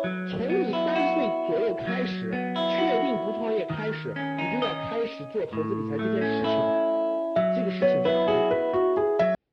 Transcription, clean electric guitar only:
0.04 F#3
0.49 B3
0.73 E4
0.95 F#4
1.87 F#3
2.33 B3
2.56 E4
2.79 F#4
3.70 D#3
4.16 C#4
4.39 D#4
4.62 D#5
5.53 A2
5.99 A3
6.21 C#4
6.44 E4
7.36 F#3
7.82 B3
8.05 E4
8.28 F#4
9.20 F#3

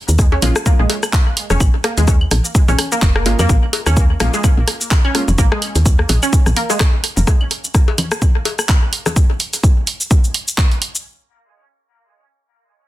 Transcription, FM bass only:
0.08 D#2
0.42 A#1
0.79 A#1
1.50 F1
1.60 A#1
1.97 D#2
2.31 A#1
2.68 A#1
3.02 F1
3.26 G#1
3.39 F2
3.49 A#1
3.86 D#2
4.20 A#1
4.57 A#1
5.28 F1
5.38 A#1
5.75 D#2
6.09 A#1
6.46 A#1
7.17 F1

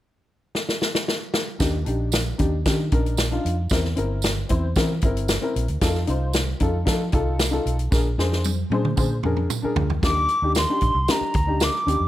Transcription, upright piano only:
1.59 D4 D#4 G4
1.85 D4 D#4 G4
2.38 D4 D#4 G4
2.66 D4 D#4 G4
2.92 D4 D#4 A#4
3.31 D4 D#4 F4
3.71 C4 E4 A#4
3.96 C4 E4 A#4
4.49 C4 E4 C5
4.76 C4 E4 A#4
5.03 C4 E4 A#4
5.41 C4 E4 A#4
5.83 D#4 F4 A4
6.07 D#4 F4 C5
6.60 D#4 F4 A4
6.85 D#4 F4 A4
7.13 D#4 F4 A4
7.51 D#4 F4 A4
7.91 D4 G#4 A#4
8.18 D4 G#4 C5
8.71 D4 G#4 C5
8.96 D4 G#4 C5
9.24 D4 G#4 A#4
9.62 D4 G#4 A#4
10.02 D4 D#4 G4
10.42 D4 D#4 G4
10.69 D4 D#4 G4
11.08 D4 D#4 G4
11.46 D4 D#4 G4
11.86 D4 D#4 G4

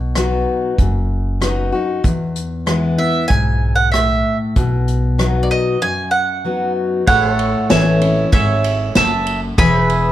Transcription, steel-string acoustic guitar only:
Already playing: B2
0.15 F#3 B3 D#4 F#4
0.79 F#2
1.41 F#3 B3 D#4 F#4
1.72 D#4 F#4
2.04 E2
2.66 E3 G#3 B3 E4
2.98 B3 E4
3.30 G#2
3.94 A2
4.57 B2
5.18 F#3 B3 D#4 F#4
5.82 F#2
6.45 F#3 B3 D#4 F#4
7.08 A2
7.70 E3 A3 C#4 E4
8.02 C#4 E4
8.33 G#2
8.96 F#2
9.58 E2

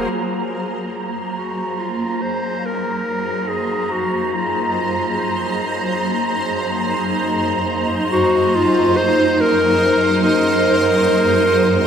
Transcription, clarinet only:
1.38 F#4
1.79 F4
2.22 C5
2.66 A#4
3.49 G#4
3.91 F#4
4.34 F4
8.12 F#4
8.55 F4
8.97 C5
9.40 A#4
10.24 A#4

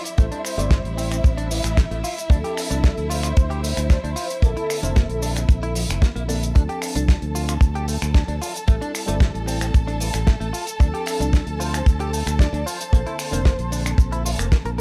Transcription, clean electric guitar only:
0.18 A3
0.32 D4
0.58 A3
0.71 A3
0.97 C4
1.11 C4
1.38 D4
1.51 E3
1.77 A3
1.91 A3
2.04 F4
2.30 D4
2.44 G4
2.71 D4
2.83 D4
3.10 F4
3.24 F4
3.50 G4
3.63 A3
3.90 D4
4.04 D4
4.16 F4
4.43 A#3
4.57 E4
4.83 A#3
4.96 A#3
5.22 D4
5.36 D4
5.63 E4
5.76 F3
6.02 A#3
6.16 A#3
6.29 D4
6.55 D4
6.69 G4
6.96 D4
7.08 D4
7.35 F4
7.49 F4
7.75 G4
7.88 A3
8.15 D4
8.28 D4
8.42 F4
8.68 A3
8.81 D4
9.08 A3
9.21 A3
9.47 C4
9.61 C4
9.87 D4
10.01 E3
10.27 A3
10.40 A3
10.53 F4
10.80 D4
10.94 G4
11.20 D4
11.34 D4
11.60 F4
11.74 F4
12.00 G4
12.13 A3
12.40 D4
12.53 D4
12.66 F4
12.93 A#3
13.07 E4
13.33 A#3
13.46 A#3
13.72 D4
13.86 D4
14.12 E4
14.25 F4
14.39 A#3
14.52 A#3
14.66 A#4

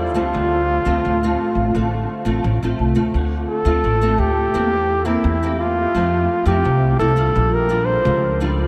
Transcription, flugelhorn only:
Already playing: F4
3.47 A4
4.19 G4
5.06 E4
5.59 F4
6.46 G4
6.99 A4
7.53 A#4
7.85 C5

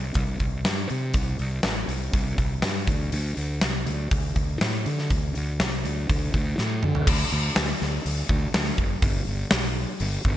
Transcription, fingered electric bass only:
Already playing: C2
0.15 C2
0.40 C2
0.66 G2
0.91 C3
1.14 C2
1.39 C2
1.64 A1
1.88 C2
2.14 C2
2.38 C2
2.63 G2
2.88 D2
3.13 D2
3.37 D2
3.62 C2
3.86 D2
4.11 D2
4.36 D2
4.61 A2
4.86 D3
5.11 D2
5.36 D2
5.60 C2
5.84 D2
6.09 D2
6.34 D2
6.59 A2
6.83 D3
7.07 D2
7.32 D2
7.57 D2
7.82 D2
8.05 D2
8.29 D2
8.54 D2
8.78 F#1
9.02 G1
9.27 G1
9.52 B1
10.00 G1
10.25 G1

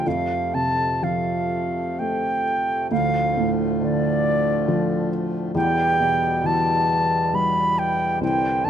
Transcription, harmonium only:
0.05 F2 C3 A3
2.89 D2 A2 F3
5.55 E2 B2 G3
8.20 D3 E3 C4

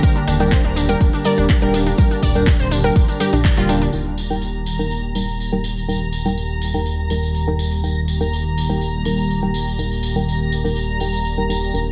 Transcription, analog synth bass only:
0.28 D#1
0.65 D#1
1.01 D#1
1.38 D#1
1.62 D#1
2.23 D#1
2.60 D#1
2.96 D#1
3.33 A#1
3.57 D#1
3.93 D#1
11.74 D#1

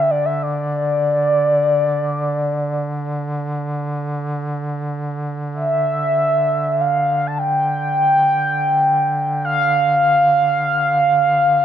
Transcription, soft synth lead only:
Already playing: E5
0.11 D5
0.25 E5
0.43 D5
5.54 E5
6.81 F5
7.27 A5
7.38 G5
9.45 F5

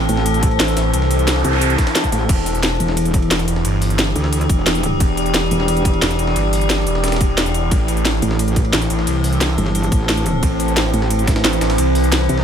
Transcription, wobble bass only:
0.09 A1
1.44 C2
2.12 A1
2.80 E1
4.16 D2
4.49 E1
5.51 E1
8.22 A1
9.58 G1
9.92 A1
10.94 A1
12.29 C2

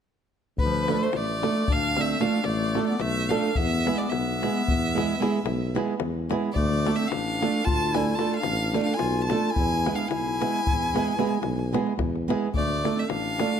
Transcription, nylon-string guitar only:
0.88 A3 D4 F4 A4
1.43 A3 D4 F4 A4
1.96 A3 D4 F4 A4
2.20 A3 D4 F4 A4
2.75 A3 D4 F4 A4
3.29 A3 D4 F4 A4
3.85 G#3 B3 E4 G#4
4.42 G#3 B3 E4 G#4
4.95 G#3 B3 E4 G#4
5.20 G#3 B3 E4 G#4
5.75 G#3 B3 E4 G#4
6.29 G#3 B3 E4 G#4
6.87 A3 D4 F4 A4
7.41 A3 D4 F4 A4
7.94 A3 D4 F4 A4
8.19 A3 D4 F4 A4
8.74 A3 D4 F4 A4
9.30 A3 D4 F4 A4
9.86 G#3 B3 E4 G#4
10.40 G#3 B3 E4 G#4
10.94 G#3 B3 E4 G#4
11.18 G#3 B3 E4 G#4
11.73 G#3 B3 E4 G#4
12.28 G#3 B3 E4 G#4
12.84 A3 D4 F4 A4
13.40 A3 D4 F4 A4

